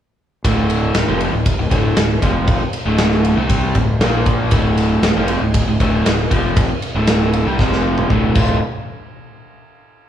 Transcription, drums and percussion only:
0.45 kick loud
0.45 ride medium
0.70 ride medium
0.95 snare loud
0.95 ride loud
1.21 ride medium
1.46 kick medium
1.46 ride loud
1.71 kick medium
1.71 ride medium
1.97 snare loud
1.97 ride loud
2.22 kick medium
2.22 ride medium
2.47 kick loud
2.47 ride loud
2.73 ride medium
2.98 snare loud
2.98 ride medium
3.12 snare soft
3.24 ride medium
3.49 kick medium
3.49 ride medium
3.75 kick medium
3.75 ride medium
4.01 snare loud
4.01 ride medium
4.26 kick medium
4.26 ride medium
4.51 kick loud
4.51 ride medium
4.77 snare soft
4.77 ride medium
5.03 snare loud
5.03 ride medium
5.28 ride medium
5.54 kick medium
5.54 ride loud
5.80 kick medium
5.80 ride medium
6.06 snare loud
6.06 ride loud
6.31 kick medium
6.31 ride medium
6.57 kick loud
6.57 ride loud
6.82 ride medium
7.07 snare loud
7.07 ride loud
7.33 ride medium
7.59 kick medium
7.59 snare medium
7.72 snare medium
7.98 mid tom medium
8.10 kick medium
8.35 kick loud
8.35 crash medium

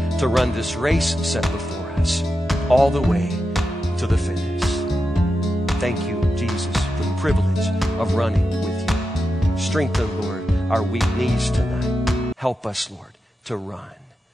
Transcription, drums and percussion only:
0.11 tambourine medium
0.38 kick loud
0.38 clap loud
0.38 clap medium
0.64 tambourine medium
0.91 kick loud
1.18 tambourine medium
1.44 kick loud
1.44 clap loud
1.44 clap medium
1.71 tambourine medium
1.97 kick loud
2.24 tambourine medium
2.50 kick loud
2.50 clap loud
2.50 clap medium
2.77 tambourine medium
3.04 kick loud
3.30 tambourine medium
3.56 kick loud
3.56 clap loud
3.56 clap medium
3.83 tambourine medium
4.10 kick loud
4.37 tambourine medium
4.63 kick loud
4.63 clap loud
4.63 clap medium
4.90 tambourine medium
5.16 kick loud
5.43 tambourine medium
5.69 kick loud
5.69 clap medium
5.69 clap loud
5.96 tambourine medium
6.23 kick loud
6.49 clap medium
6.49 tambourine medium
6.76 kick loud
6.76 clap loud
6.76 clap medium
7.03 tambourine medium
7.29 kick loud
7.56 tambourine medium
7.82 kick loud
7.82 clap loud
7.82 clap medium
8.09 tambourine medium
8.36 kick loud
8.62 tambourine medium
8.89 kick loud
8.89 clap medium
8.89 clap loud
9.16 tambourine medium
9.42 kick loud
9.69 tambourine medium
9.95 kick loud
9.95 clap loud
9.95 clap medium
10.22 tambourine medium
10.49 kick loud
10.75 tambourine medium
11.01 kick loud
11.01 clap loud
11.01 clap medium
11.28 tambourine medium
11.55 kick loud
11.82 tambourine medium
12.08 kick loud
12.08 clap loud
12.08 clap medium

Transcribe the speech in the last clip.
to run this race set before us all the way to the finish. Thank you, Jesus, for the privilege of running with you. Strengthen, Lord, our weak knees tonight. Help us, Lord, to run.